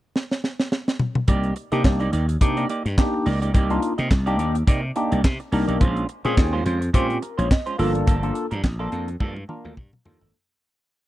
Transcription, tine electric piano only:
1.72 A#3 D4 D#4 G4
2.41 A#3 D4 D#4 G4
2.98 A#3 D4 D#4 G4
3.70 A#3 D4 D#4 F4
4.27 A#3 D4 D#4 G4
4.96 A#3 D4 D#4 G4
5.53 A#3 D4 D#4 A#4
6.25 C4 C#4 F4 G#4
6.94 C4 C#4 F4 G4
7.23 A#4
7.39 C#5
7.51 D#5
7.67 F5
7.79 A#3 D4 F4 A4
8.23 A#3 D4 F4 A4
8.79 A#3 D4 F4 A4
9.49 A#3 D4 F4 A#4
10.05 A#3 D4 F4 A4

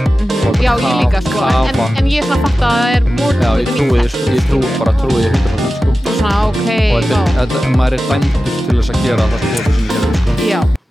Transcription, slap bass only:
0.42 G2
0.54 C3
0.66 C2
1.02 F2
1.74 A2
1.98 G1
2.34 D2
2.46 G2
2.58 G1
2.94 muted slap bass stroke
3.06 A#2
3.30 F2
3.54 A#1
3.66 muted slap bass stroke
3.78 C3
4.26 G2
4.38 C3
4.51 C2
4.86 F2
5.10 C2
5.22 F2
5.82 G1
6.18 D2
6.30 G2
6.43 G1
6.78 muted slap bass stroke
6.90 A#2
7.14 F2
7.38 A#1
7.50 muted slap bass stroke
7.62 C3
8.11 G2
8.22 C3
8.35 C2
8.70 F2
8.94 C2
9.06 A2
9.18 F2
9.66 G1
10.03 D2
10.14 G2
10.27 G1
10.62 muted slap bass stroke

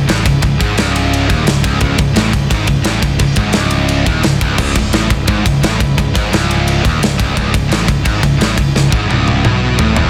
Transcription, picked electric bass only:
0.09 A1
0.26 C#1
0.44 C#1
0.61 G#1
0.79 C#1
1.30 D#1
1.48 C#1
1.64 C#1
1.81 C#1
1.99 C#1
2.17 A1
2.51 G#1
2.68 C#1
2.85 A1
3.03 C#1
3.20 C#1
3.37 G#1
3.55 C#1
4.07 D#1
4.24 C#1
4.41 C#1
4.59 C#1
4.76 C#1
4.93 A1
5.11 C#1
5.28 G#1
5.46 C#1
5.63 A1
5.80 C#1
5.98 C#1
6.15 G#1
6.32 C#1
6.85 D#1
7.02 C#1
7.19 C#1
7.37 C#1
7.54 C#1
7.71 A1
7.89 C#1
8.06 G#1
8.23 C#1
8.40 A1
8.58 C#1
8.75 C#1
8.93 G#1
9.08 C#1
9.45 B1
9.79 A1
9.97 E1

